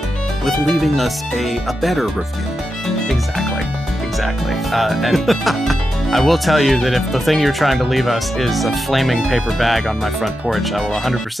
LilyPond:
<<
  \new Staff \with { instrumentName = "Fiddle" } { \time 4/4 \key d \major \tempo 4 = 234 b'8 cis''8 d''8 fis''8 g''8 d''8 r8 a''8 | fis''8 a''8 b''8 fis''4 r4. | r2 fis''8 e''8 cis''8 e''8 | d''8 fis''8 a''8 g''8 fis''4. d''8 |
cis''8 b'8 a'8 g'8 a'8 r4 c''8 | cis''8 e''8 g''8 fis''8 e''8 a'8 cis''8 fis''8~ | fis''4 r8 b''8 a''8 fis''8 d''8 a'8 | b'8 g'8 r2 r8 c''8 |
cis''8 d''8 fis''8 g''8 a''8 cis''8 e''8 a''8 | gis''4 e''8 d''4. r4 | r2 fis''8 e''8 cis''8 e''8 | }
  \new Staff \with { instrumentName = "Five-string banjo" } { \time 4/4 \key d \major d'4 g'8 b8 d'8 g'8 g8 g'8 | a4 d'8 a8 d'8 d'8 d'8 d'8 | d8 d'8 d'8 a8 d'8 d'8 d'8 d8 | a8 d'8 a8 d'8 d'8 d'8 d'8 a8 |
a8 e'8 a8 e'8 cis'8 g'8 e'8 a8 | e8 e'8 g'8 a8 g'8 cis'8 e'8 e8 | a8 d'8 a8 d'8 d'8 d'8 d'8 a8 | d8 d'8 g'8 g8 g'8 b8 d'8 d8 |
e8 e'8 g'8 a8 g'8 cis'8 e'8 e8 | gis8 b8 e'8 gis8 d4 d'8 a8 | a8 d'8 d'8 d'8 a8 d'8 d'8 d'8 | }
  \new Staff \with { instrumentName = "Steel-string acoustic guitar" } { \time 4/4 \key d \major << { r4 <d g b g'>8 <b g'>8 r4 <d g b g'>8 <b g'>8 | r4 <d a d' fis'>8 <d' fis'>8 r4 <d a d' fis'>8 <d' fis'>8 | r4 <fis a d' e'>8 <d' e'>8 r4 <fis a d' e'>8 <d' e'>8 | r4 <fis a d' e'>4 r4 <fis a d' e'>8 <d' e'>8 |
r4 <e a cis' e'>4 r4 <e a cis' e'>8 <cis' e'>8 | r4 <e a cis' e'>8 <cis' e'>8 r4 <e a cis' e'>8 <cis' e'>8 | r4 <fis a d' e'>8 <d' e'>8 r4 <fis a d' e'>8 <d' e'>8 | r4 <d g b g'>8 <b g'>8 r4 <d g b g'>8 <b g'>8 |
r4 <e a cis' e'>8 <cis' e'>8 r4 <e a cis' e'>8 <cis' e'>8 | r4 <e gis b e'>8 <b e'>8 r4 <d a d' fis'>8 <d' fis'>8 | r4 <fis a d' e'>8 <d' e'>8 r4 <fis a d' e'>4 | } \\ { g,2 d2 | d2 a,2 | d2 a,2 | d2 a,2 |
a,2 e,2 | a,2 e,2 | d2 a,2 | g,2 d2 |
a,2 e,2 | e,2 d2 | d2 a,2 | } >> }
  \new Staff \with { instrumentName = "Upright bass" } { \clef bass \time 4/4 \key d \major g,,2 b,,4 cis,4 | d,2 a,,2 | d,2 a,,2 | d,4 d,4 cis,4 b,,4 |
a,,2 e,,2 | a,,2 e,,2 | d,2 b,,4 a,,4 | g,,4 d,4 cis,4 b,,4 |
a,,2 e,,2 | e,,2 d,2 | d,2 a,,2 | }
>>